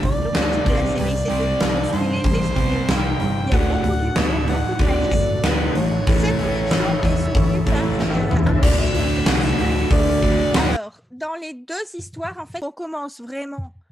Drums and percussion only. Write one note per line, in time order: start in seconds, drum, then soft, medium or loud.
0.03 kick medium
0.03 open hi-hat medium
0.35 snare loud
0.35 open hi-hat medium
0.66 kick loud
0.66 open hi-hat medium
0.98 open hi-hat medium
1.29 open hi-hat soft
1.60 snare loud
1.60 open hi-hat medium
1.93 open hi-hat medium
2.24 kick loud
2.24 open hi-hat medium
2.41 snare soft
2.56 kick medium
2.56 open hi-hat medium
2.89 snare loud
2.89 open hi-hat medium
3.20 open hi-hat soft
3.52 kick loud
3.52 open hi-hat medium
3.84 open hi-hat medium
4.16 snare loud
4.16 open hi-hat medium
4.48 open hi-hat medium
4.79 kick loud
4.79 open hi-hat medium
5.11 kick medium
5.11 open hi-hat medium
5.44 snare loud
5.44 open hi-hat medium
5.75 open hi-hat medium
6.07 kick loud
6.07 open hi-hat medium
6.39 open hi-hat medium
6.71 snare loud
6.71 open hi-hat medium
7.03 kick medium
7.03 open hi-hat soft
7.35 kick loud
7.35 open hi-hat medium
7.67 kick medium
7.67 open hi-hat medium
7.99 snare medium
8.15 high tom medium
8.31 mid tom medium
8.47 floor tom medium
8.63 kick loud
8.63 crash loud
8.95 open hi-hat medium
9.26 snare loud
9.26 open hi-hat loud
9.59 open hi-hat medium
9.90 kick loud
9.90 open hi-hat loud
10.22 kick medium
10.22 open hi-hat medium
10.54 snare loud
10.54 open hi-hat medium